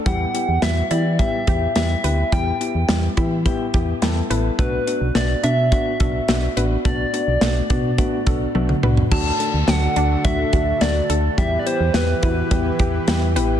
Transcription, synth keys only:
X:1
M:4/4
L:1/8
Q:1/4=106
K:Em
V:1 name="Synth keys"
[B,EG] [B,EG] [B,EF] [B,EG] [B,EG] [B,EG] [B,EG] [B,EG] | [B,EG] [B,EG] [B,EG] [B,EG] [B,EG] [B,EG] [B,EA] [B,EA] | [B,DF] [B,DF] [B,DF] [B,DF] [B,DF] [B,DF] [B,DF] [B,DF] | [B,DF] [B,DF] [B,DF] [B,DF] [B,DF] [B,DF] [B,DF] [B,DF] |
[A,DF] [A,DA] [A,DF] [A,DF] [A,DF] [A,DF] [A,DF] [A,DA] | [B,EG] [B,EG] [B,EG] [B,EF] [B,EG] [B,EG] [B,EG] [B,EG] |]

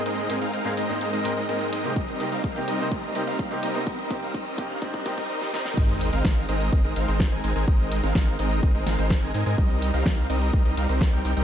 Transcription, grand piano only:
X:1
M:4/4
L:1/16
Q:1/4=126
K:Ab
V:1 name="Grand piano"
[A,,B,CEA]2 [A,,B,CEA] z2 [A,,B,CEA] z [A,,B,CEc]3 [A,,B,CEB] z [A,,B,CEB]3 [C,B,CEG] | z2 [C,B,CEG] z2 [C,B,CEG] z [C,B,CEc] z2 [C,B,CEG] z2 [C,B,CEG] z [C,B,CEc] | z2 [C,B,CEG] z3 [C,B,CEG] z [C,B,CEG] z [C,B,CEG] z4 z | z16 |
z16 | z16 |]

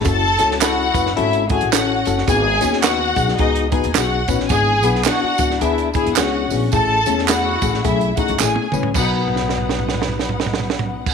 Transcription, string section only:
X:1
M:4/4
L:1/16
Q:"Swing" 1/4=108
K:Bmix
V:1 name="String section"
[Aa]4 [Ff]4 [Ee]2 [Gg]2 [Ff]3 z | [Gg]4 [Ff]4 [Dd]2 [Gg]2 [Ff]3 z | [Gg]4 [Ff]4 [Ee]2 [Gg]2 [Ff]3 z | [Aa]4 [Ff]4 [Ee]2 [Ff]2 [Gg]3 z |
[DBf]16 |]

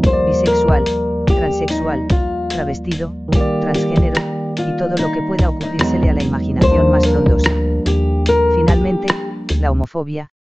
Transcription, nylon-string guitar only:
X:1
M:4/4
L:1/16
Q:"Swing 16ths" 1/4=73
K:Eb
V:1 name="Nylon-string guitar"
c2 B4 G2 E2 F3 z3 | G2 G4 F2 E3 E4- E | c2 B4 G2 B2 G3 z3 |]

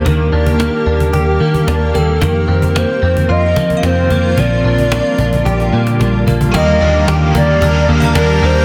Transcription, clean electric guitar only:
X:1
M:4/4
L:1/8
Q:1/4=111
K:Eb
V:1 name="Clean electric guitar"
[E,B,DG] D B, D G B, D B, | E, C B, C F B, C B, | F, D B, D G B, D B, | B, D G B, D B, D B, |]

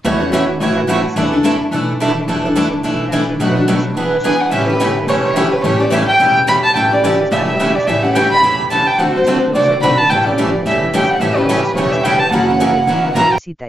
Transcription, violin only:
X:1
M:4/4
L:1/8
Q:"Swing" 1/4=215
K:Amix
V:1 name="Violin"
z8 | z8 | z8 | z6 ^g f |
e B2 z c c2 B | c d e g2 z b a | g d2 z e e2 d | e f g b2 z a g |
f =c2 z d z b a | g d2 z e z g f | e B3 c e g a | f6 ^a g |]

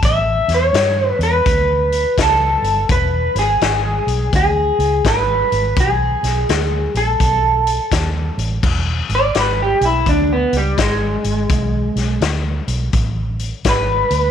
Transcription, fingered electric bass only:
X:1
M:4/4
L:1/8
Q:"Swing" 1/4=84
K:Emix
V:1 name="Fingered electric bass" clef=bass
A,,, E,, =G,, E,, D,,2 C,, =G,,, | E,,, G,,, G,,, B,,, D,, C,, G,,, G,,, | B,,, B,,, D,, ^A,,, B,,,2 ^D,, =A,,, | E,,, G,,, G,,, B,,, D,, C,, G,,, G,,, |
B,,, B,,, D,, B,,, A,,,2 G,,, D,, |]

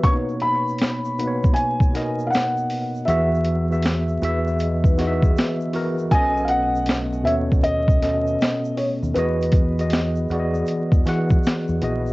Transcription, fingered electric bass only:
X:1
M:4/4
L:1/16
Q:"Swing 16ths" 1/4=79
K:B
V:1 name="Fingered electric bass" clef=bass
z16 | E,,6 E,,6 z4 | B,,,6 D,,6 z3 D,, | E,,6 E,,2 z E,, E,2 z E,, A,,,2 |]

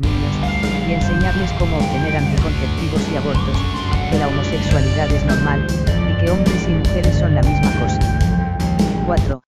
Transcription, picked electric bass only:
X:1
M:4/4
L:1/8
Q:"Swing" 1/4=103
K:Gm
V:1 name="Picked electric bass" clef=bass
G,,, D,, B,,, G,,, B,,, D,, F,, D,, | D,, ^F,, F,, D,, F,,2 F,, ^F,,, | G,,, C,, D,, D,, F,, E,, B,,, F,,, | G,,, C,, D,, D,, F,, E,, B,,, F,,, |]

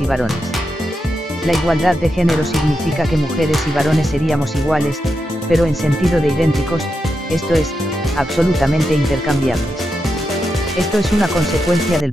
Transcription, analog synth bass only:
X:1
M:4/4
L:1/16
Q:1/4=120
K:Am
V:1 name="Analog synth bass" clef=bass
F,,,2 F,, F,, F,,,2 F,, z F,,, z F,, F,, F,,,2 F,, F,, | F,,,2 F,, F,, F,,,2 F,, z G,,, z G,, G,, G,,, z G,, G,, | A,,,2 A,, A,, A,,,2 A,, z A,,, z A,, A,, A,,,2 A,, A,, | G,,,2 G,, G,, G,,,2 G,, z G,,, z G,, G,, G,,, z G,, G,, |
F,,,2 F,, F,, F,,,2 F,, z F,,, z F,, F,, F,,,2 F,, F,, | F,,,2 F,, F,, F,,,2 F,, z F,,, z F,, F,, F,,, z F,, F,, |]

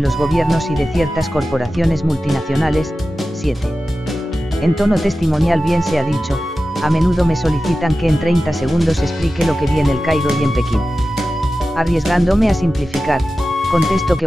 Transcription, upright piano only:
X:1
M:4/4
L:1/8
Q:"Swing" 1/4=135
K:F#m
V:1 name="Upright piano"
[DFBcd]2 [DFBcd]2 [EGBe]2 [EFGBf]2 | [CFAc]2 [CFAc]2 [CFAc]2 [CFAc]2 | [DFBd]2 [DFBd]2 [EGBe]2 [EGB^de]2 | [CFAc]2 [CFAc]2 [CFGAB]2 [CFABc]2 |
[DFBd]2 [DFBd]2 [EGBe]2 [EGBf]2 | [CFAcf]2 [CFAcf]2 [CFAca]2 [CFAcf]2 | [DFBdef]2 [DFBcdf]2 [DFBdf]2 [DFBdf]2 | [CFAcf]2 [CFAcf]2 [CFAcga]2 [CFAcf]2 |]
V:2 name="Upright piano" clef=bass
B,,3 z E,3 z | z8 | B,,3 z E,3 z | z8 |
B,,3 z E,3 z | z8 | B,,3 z4 z | z8 |]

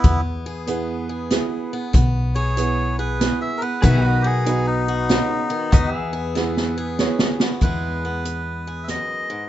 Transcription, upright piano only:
X:1
M:3/4
L:1/8
Q:"Swing" 1/4=95
K:E
V:1 name="Upright piano"
z2 [B,EGB]2 [B,EGB]2 | z2 [B,EGB]2 [B,EGB]2 | z2 [B,DFB]2 [B,DFB]2 | z2 [B,EGB]2 [B,EGc]2 |
z6 |]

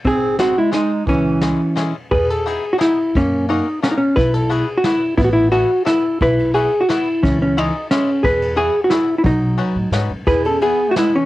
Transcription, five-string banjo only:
X:1
M:3/4
L:1/8
Q:1/4=176
K:C#m
V:1 name="Five-string banjo"
z2 [G,^B,DG] z [G,B,DG] z | z2 [G,CEG] z [G,CEG] z | [K:E] z2 [B,DEG] z [B,DEG] z | z2 [^A,CF^A] z [A,CFA] z |
z2 [B,EFB] z [B,EFB] z | z2 [B,EAB] z [B,EAB] z | z2 [B,EFB] z [B,EFB] z | z2 [G,CEG] z [G,CEG] z |
z2 [B,EFG] z [B,EFG] z | z2 [CDFB] z [CDFB] z | z2 [B,EGB] z [B,EGB] z |]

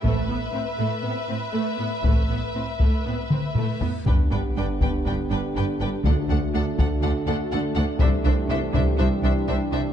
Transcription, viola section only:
X:1
M:4/4
L:1/8
Q:1/4=121
K:G
V:1 name="Viola section"
A, B, C A, B, C A, B, | A, B, C A, B, C A, B, | D D D D D D D D | D D D D D D D D |
D D D D D D D D |]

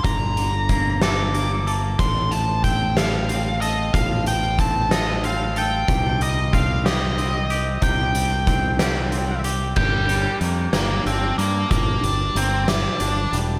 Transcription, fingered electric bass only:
X:1
M:6/8
L:1/8
Q:3/8=62
K:Gm
V:1 name="Fingered electric bass" clef=bass
G,,,6 | A,,,6 | A,,,6 | C,,6 |
C,,6 | G,,,2 F,, G,,, G,,, G,, | G,,, G,,, G,,,2 G,,, =E,,, |]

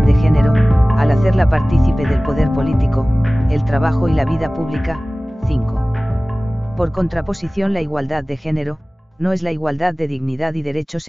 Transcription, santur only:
X:1
M:4/4
L:1/16
Q:"Swing 16ths" 1/4=89
K:Am
V:1 name="Santur"
z2 A, z C A, G, z4 z A, z C A, | G, z4 z A, z C A, G, z4 z | A, z C A, G, z4 z A, z C A, G, z | z4 A, z C A, G, z2 A G, A C A |]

